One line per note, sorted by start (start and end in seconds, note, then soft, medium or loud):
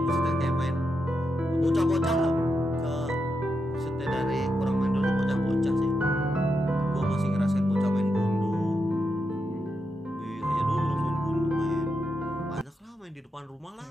0.00 0.12 C3 medium
0.00 0.74 C4 medium
0.00 1.37 E4 medium
0.00 0.11 A4 medium
0.00 2.05 C5 medium
0.00 2.02 E5 medium
0.00 0.12 F5 medium
0.00 0.11 A5 medium
0.00 2.05 C6 medium
0.00 2.01 E6 medium
0.00 0.12 F6 medium
0.08 2.04 F2 medium
0.08 3.99 D5 medium
0.08 3.98 D6 medium
0.41 2.04 C3 medium
0.75 1.69 C4 soft
1.07 3.07 B4 medium
1.39 5.29 E4 medium
1.70 2.05 C4 medium
2.02 4.09 E2 medium
2.02 5.93 E5 medium
2.02 5.92 E6 medium
2.37 4.09 B2 medium
2.73 3.73 D4 medium
3.08 5.02 B4 medium
3.08 7.00 B5 medium
3.08 6.99 B6 loud
3.42 6.05 G4 medium
3.74 4.09 D4 medium
4.06 6.05 C2 medium
4.06 7.97 A5 medium
4.06 5.72 A6 loud
4.39 6.05 G2 medium
4.72 5.68 C4 medium
5.03 6.66 B4 medium
5.03 6.05 G5 medium
5.03 6.04 G6 medium
5.35 7.05 E4 medium
5.69 6.66 C4 medium
6.00 7.05 D2 medium
6.00 7.06 F#5 medium
6.00 7.05 F#6 medium
6.34 7.06 F#3 medium
6.34 7.06 E5 medium
6.34 7.06 E6 medium
6.67 7.05 C4 soft
6.67 7.75 B4 soft
7.02 8.18 G2 medium
7.02 8.19 D5 medium
7.02 8.19 D6 medium
7.38 10.44 G3 soft
7.75 8.18 B3 soft
7.75 8.15 A4 soft
7.75 8.18 B4 medium
7.75 8.18 B5 medium
8.15 10.44 A2 medium
8.15 9.28 A4 soft
8.15 10.76 A5 medium
8.53 10.44 E3 soft
8.90 10.04 C4 soft
9.29 12.59 A4 soft
9.66 10.44 G4 soft
10.05 10.95 C4 soft
10.42 12.56 D2 soft
10.42 12.61 C6 medium
10.59 12.60 A2 soft
10.78 12.38 F3 soft
10.78 12.59 A5 medium
10.96 12.20 C4 soft
11.15 12.61 E4 soft
11.33 11.68 F4 soft
11.51 11.85 C5 soft
11.51 12.56 G5 medium
11.69 12.02 F4 soft
11.86 12.61 C5 soft
12.03 12.60 F4 soft
12.21 12.61 C4 soft
12.21 12.60 F5 medium
12.39 12.60 F3 soft
12.57 12.61 D2 medium
12.57 12.61 G5 medium